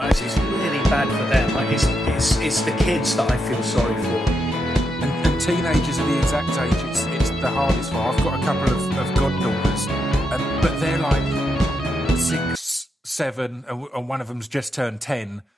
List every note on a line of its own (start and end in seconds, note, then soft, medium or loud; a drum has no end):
0.00 0.11 A1 medium
0.00 0.36 A2 medium
0.00 0.36 E3 medium
0.00 0.15 A3 medium
0.00 0.13 C#4 medium
0.00 0.12 E4 medium
0.00 2.27 E4 medium
0.00 2.28 C#5 medium
0.00 2.28 G#5 medium
0.00 2.28 A5 medium
0.11 0.35 A2 loud
0.11 0.36 A3 medium
0.11 0.37 C#4 medium
0.11 0.38 E4 medium
0.11 0.38 E5 loud
0.36 0.60 A1 loud
0.36 0.84 A2 medium
0.36 0.68 E3 medium
0.36 0.85 E3 loud
0.36 0.68 G#3 loud
0.36 0.63 A3 loud
0.36 0.68 C#4 medium
0.36 0.61 C#4 loud
0.36 0.69 E4 medium
0.36 0.60 E4 loud
0.36 0.85 C#5 loud
0.36 kick loud
0.36 ride loud
0.60 0.84 A2 medium
0.60 0.85 A3 medium
0.60 0.86 C#4 medium
0.60 0.87 E4 medium
0.60 ride medium
0.85 1.08 A1 loud
0.85 1.34 A2 medium
0.85 1.17 E3 medium
0.85 1.33 E3 loud
0.85 1.17 G#3 medium
0.85 1.11 A3 loud
0.85 1.17 C#4 loud
0.85 1.10 C#4 loud
0.85 1.18 E4 loud
0.85 1.09 E4 loud
0.85 1.09 C#5 loud
0.85 kick loud
0.85 snare loud
0.85 ride medium
1.09 1.32 A2 medium
1.09 1.34 A3 medium
1.09 1.35 C#4 medium
1.09 1.36 E4 medium
1.09 1.36 D#5 loud
1.09 ride medium
1.34 1.57 A1 medium
1.34 1.60 E3 medium
1.34 1.60 A3 medium
1.34 1.59 C#4 medium
1.34 1.59 E4 medium
1.34 2.04 E5 medium
1.34 kick loud
1.34 snare medium
1.48 snare medium
1.58 1.81 A2 medium
1.58 1.91 E3 medium
1.58 1.82 E3 medium
1.58 1.90 G#3 medium
1.58 1.83 A3 medium
1.58 1.91 C#4 medium
1.58 1.84 C#4 medium
1.58 1.90 E4 loud
1.58 1.85 E4 medium
1.63 2.09 A2 medium
1.71 high tom medium
1.82 2.07 A1 medium
1.82 2.30 E3 medium
1.82 2.09 A3 medium
1.82 2.08 C#4 medium
1.82 kick loud
1.82 mid tom medium
1.86 2.06 E4 medium
2.07 2.30 A2 loud
2.07 2.32 A3 medium
2.07 2.31 C#4 medium
2.07 2.30 E4 medium
2.07 floor tom loud
2.19 floor tom medium
2.31 2.54 A2 loud
2.31 2.80 A2 medium
2.31 2.81 E3 medium
2.31 2.59 A3 medium
2.31 2.58 C#4 medium
2.31 2.57 E4 loud
2.31 kick loud
2.31 closed hi-hat medium
2.35 2.56 A4 medium
2.56 2.79 A2 medium
2.56 2.79 E3 medium
2.56 2.80 G#3 medium
2.56 2.80 C#4 medium
2.56 2.80 E4 loud
2.56 2.81 E4 medium
2.56 2.83 A4 medium
2.56 closed hi-hat medium
2.60 2.79 A3 medium
2.80 3.03 A2 medium
2.80 3.12 E3 medium
2.80 3.12 G#3 medium
2.80 3.07 A3 medium
2.80 3.12 C#4 medium
2.80 3.06 C#4 medium
2.80 3.13 E4 medium
2.80 3.06 E4 medium
2.80 kick loud
2.80 snare loud
2.80 closed hi-hat medium
2.84 3.05 A4 medium
3.04 3.28 A2 medium
3.04 3.55 E3 medium
3.04 3.29 A3 medium
3.04 3.30 C#4 medium
3.04 3.31 E4 medium
3.04 3.32 A4 medium
3.04 closed hi-hat medium
3.09 3.56 A2 medium
3.28 3.52 A2 loud
3.28 3.56 A3 medium
3.28 3.56 C#4 medium
3.28 3.54 E4 medium
3.28 kick loud
3.28 closed hi-hat medium
3.33 3.53 A4 medium
3.53 3.76 A2 medium
3.53 3.76 E3 medium
3.53 3.77 G#3 medium
3.53 3.77 C#4 medium
3.53 3.80 C#4 medium
3.53 3.77 E4 medium
3.53 3.80 E4 medium
3.53 3.81 A4 medium
3.53 closed hi-hat medium
3.57 3.79 A3 medium
3.77 4.01 A2 medium
3.77 4.26 A2 medium
3.77 4.09 E3 medium
3.77 4.27 E3 medium
3.77 4.10 G#3 medium
3.77 4.05 A3 medium
3.77 4.10 C#4 medium
3.77 4.04 C#4 medium
3.77 4.10 E4 medium
3.77 kick medium
3.77 snare medium
3.77 closed hi-hat medium
3.81 4.03 E4 medium
3.81 4.02 A4 loud
4.02 4.14 F#2 medium
4.02 4.27 C#4 medium
4.02 4.26 E4 medium
4.02 4.52 G#4 medium
4.02 4.26 A4 medium
4.02 snare soft
4.02 closed hi-hat medium
4.06 4.27 A3 soft
4.26 4.50 E2 medium
4.26 4.49 E2 loud
4.26 4.50 B2 medium
4.26 4.50 E3 loud
4.26 5.96 E3 medium
4.26 8.16 E4 medium
4.26 5.97 G#4 medium
4.26 5.98 B4 medium
4.26 kick loud
4.26 crash medium
4.50 4.73 E2 medium
4.50 4.74 B2 medium
4.50 4.62 E3 medium
4.50 4.85 B3 medium
4.50 4.84 E4 medium
4.50 4.75 B4 medium
4.50 closed hi-hat medium
4.54 4.85 E3 medium
4.54 4.85 G#3 medium
4.62 4.74 E2 medium
4.75 4.99 E2 medium
4.75 4.99 B2 medium
4.75 4.98 E3 medium
4.75 5.01 B4 medium
4.75 kick loud
4.75 snare loud
4.75 closed hi-hat medium
4.99 5.10 E2 medium
4.99 5.23 E2 medium
4.99 5.23 B2 medium
4.99 5.33 B3 medium
4.99 5.33 E4 medium
4.99 5.24 G#4 medium
4.99 closed hi-hat medium
5.03 5.34 E3 medium
5.03 5.33 G#3 medium
5.11 5.23 E3 medium
5.24 5.48 E2 medium
5.24 5.48 B2 medium
5.24 5.49 E3 loud
5.24 5.48 B4 medium
5.24 kick loud
5.24 closed hi-hat medium
5.48 5.72 E2 medium
5.48 5.72 B2 medium
5.48 5.60 E3 medium
5.48 5.82 E3 medium
5.48 5.82 G#3 medium
5.48 5.82 B3 medium
5.48 5.82 E4 medium
5.48 6.00 B4 medium
5.48 closed hi-hat medium
5.60 5.72 E2 medium
5.74 5.96 E2 medium
5.74 5.97 B2 medium
5.74 5.97 E3 medium
5.74 kick medium
5.74 snare medium
5.74 closed hi-hat medium
5.97 6.08 E2 loud
5.97 8.16 E3 medium
5.97 6.22 E3 medium
5.97 6.31 E3 medium
5.97 6.22 A3 medium
5.97 6.31 A3 medium
5.97 6.30 C#4 medium
5.97 6.22 C#4 medium
5.97 6.30 E4 medium
5.97 9.85 A4 medium
5.97 9.85 C#5 medium
5.97 6.20 C#5 medium
5.97 closed hi-hat medium
6.08 6.21 E3 medium
6.22 6.46 E2 medium
6.22 6.45 A3 medium
6.22 6.72 C#5 medium
6.22 kick medium
6.22 closed hi-hat medium
6.47 6.59 E3 loud
6.47 6.71 E3 medium
6.47 6.80 E3 medium
6.47 6.71 A3 medium
6.47 6.80 A3 medium
6.47 6.71 C#4 loud
6.47 6.80 C#4 medium
6.47 6.80 E4 medium
6.47 closed hi-hat medium
6.59 6.71 E2 medium
6.71 6.95 E3 medium
6.71 6.94 E3 medium
6.71 6.95 A3 medium
6.71 6.95 D#5 medium
6.71 kick medium
6.71 snare loud
6.71 closed hi-hat medium
6.95 7.06 E2 medium
6.95 7.18 E3 medium
6.95 7.29 E3 medium
6.95 7.28 A3 medium
6.95 7.19 A3 medium
6.95 7.28 C#4 medium
6.95 7.28 E4 medium
6.95 7.97 E5 loud
6.95 closed hi-hat medium
7.07 7.19 E3 medium
7.20 7.43 E2 loud
7.20 7.44 E3 medium
7.20 7.44 A3 loud
7.20 7.44 C#4 medium
7.20 kick loud
7.20 closed hi-hat medium
7.44 7.55 E3 medium
7.44 7.67 E3 medium
7.44 7.78 E3 medium
7.44 7.67 A3 medium
7.44 7.77 A3 medium
7.44 7.77 C#4 medium
7.44 7.77 E4 medium
7.44 closed hi-hat medium
7.55 7.68 E2 medium
7.69 7.91 E3 medium
7.69 7.92 A3 medium
7.69 kick medium
7.69 snare medium
7.69 closed hi-hat medium
7.91 8.04 E2 loud
7.91 8.16 E3 medium
7.91 8.16 A3 medium
7.91 8.19 A3 medium
7.91 8.19 C#4 medium
7.91 8.19 E4 medium
7.91 8.43 A4 medium
7.91 closed hi-hat medium
7.96 8.19 E3 medium
8.04 8.17 E3 medium
8.18 8.41 F#2 medium
8.18 8.42 F#2 medium
8.18 8.42 C#3 medium
8.18 9.88 F#3 medium
8.18 8.42 F#3 loud
8.18 9.88 F#4 medium
8.18 kick loud
8.18 closed hi-hat medium
8.41 8.65 F#2 medium
8.41 8.65 C#3 medium
8.41 8.54 F#3 medium
8.41 8.76 F#3 medium
8.41 8.76 A3 medium
8.41 8.76 C#4 medium
8.41 8.75 F#4 medium
8.41 8.66 C#5 medium
8.41 closed hi-hat medium
8.54 8.66 F#2 medium
8.66 8.89 F#2 medium
8.66 8.89 C#3 medium
8.66 8.90 F#3 medium
8.66 8.92 C#5 medium
8.66 kick loud
8.66 snare loud
8.66 closed hi-hat medium
8.91 9.03 F#2 medium
8.91 9.14 F#2 medium
8.91 9.14 C#3 medium
8.91 9.25 F#3 medium
8.91 9.24 A3 medium
8.91 9.24 C#4 medium
8.91 9.24 F#4 medium
8.91 9.14 A4 medium
8.91 closed hi-hat medium
9.04 9.15 F#3 medium
9.15 9.39 F#2 medium
9.15 9.39 C#3 loud
9.15 9.39 F#3 medium
9.15 9.36 B4 medium
9.15 kick loud
9.15 closed hi-hat medium
9.38 9.62 F#2 medium
9.38 9.63 C#3 medium
9.38 9.51 F#3 medium
9.38 9.73 C#4 medium
9.38 9.73 F#4 medium
9.38 9.90 B4 loud
9.38 closed hi-hat medium
9.42 9.73 F#3 medium
9.42 9.73 A3 medium
9.52 9.64 F#2 medium
9.64 9.87 F#2 medium
9.64 9.88 G#2 medium
9.64 9.88 C#3 medium
9.64 kick medium
9.64 snare medium
9.64 closed hi-hat medium
9.87 10.01 C#2 medium
9.87 12.06 C#3 medium
9.87 10.13 C#3 medium
9.87 10.13 E3 medium
9.87 10.22 G#3 medium
9.87 12.06 C#4 medium
9.87 10.22 C#4 medium
9.87 10.21 E4 medium
9.87 12.55 G#4 medium
9.87 10.11 C#5 medium
9.87 12.06 E5 medium
9.87 closed hi-hat medium
9.91 10.22 C#3 medium
9.91 10.13 G#3 medium
10.01 10.13 C#3 loud
10.13 10.37 C#2 medium
10.13 10.36 C#3 medium
10.13 10.37 E3 medium
10.13 10.58 C#5 medium
10.13 kick loud
10.13 closed hi-hat medium
10.38 10.49 C#3 medium
10.38 10.62 C#3 medium
10.38 10.71 C#3 medium
10.38 10.62 E3 medium
10.38 10.62 G#3 medium
10.38 10.71 G#3 medium
10.38 10.71 C#4 medium
10.38 10.71 E4 medium
10.38 closed hi-hat medium
10.50 10.62 C#2 medium
10.58 10.83 D#5 loud
10.63 10.85 C#3 medium
10.63 10.85 E3 medium
10.63 kick loud
10.63 snare loud
10.63 closed hi-hat medium
10.83 10.97 C#2 medium
10.83 11.09 C#3 medium
10.83 11.19 E4 medium
10.83 11.31 E5 loud
10.83 closed hi-hat medium
10.88 11.20 C#3 medium
10.88 11.09 E3 medium
10.88 11.19 G#3 medium
10.88 11.19 C#4 medium
10.98 11.10 C#3 medium
11.11 11.34 C#2 medium
11.11 11.34 C#3 medium
11.11 11.35 E3 medium
11.11 11.35 G#3 medium
11.11 kick loud
11.11 closed hi-hat medium
11.25 snare soft
11.32 11.46 C#3 medium
11.32 11.58 C#3 medium
11.32 11.55 D#5 medium
11.32 closed hi-hat medium
11.37 11.69 C#3 medium
11.37 11.58 E3 medium
11.37 11.68 G#3 medium
11.37 11.68 C#4 medium
11.37 11.68 E4 medium
11.46 11.59 C#2 medium
11.56 11.82 C#2 medium
11.56 11.79 C#5 loud
11.60 11.83 C#3 medium
11.60 11.83 E3 medium
11.60 kick medium
11.60 snare medium
11.60 closed hi-hat medium
11.80 12.05 D#5 medium
11.85 12.07 D#2 medium
11.85 12.07 C#3 medium
11.85 12.10 C#3 medium
11.85 12.07 E3 medium
11.85 12.10 G#3 medium
11.85 12.09 C#4 medium
11.85 12.09 E4 medium
11.85 closed hi-hat medium
12.05 12.32 E2 loud
12.05 12.55 E3 medium
12.05 12.55 B3 medium
12.05 12.33 E5 loud
12.05 12.55 E5 medium
12.05 kick loud
12.05 closed hi-hat medium
12.10 12.33 E2 medium
12.10 12.33 B2 medium
12.10 12.33 E3 medium
12.29 12.44 E3 medium
12.29 12.55 F#5 loud
12.29 closed hi-hat medium
12.34 12.55 E2 medium
12.34 12.55 B2 medium
12.34 12.55 E3 medium
12.34 12.55 G#3 medium
12.34 12.55 B3 medium
12.34 12.55 E4 medium
12.45 12.55 E2 medium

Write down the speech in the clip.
It's, it's yeah. really bad for them. I, it's it's it's the kids that I feel sorry for. and and teenagers are the exact age it's it's the hardest for. I've got a couple of of goddaughters, and but they're like six, seven, and, and one of them's just turned ten,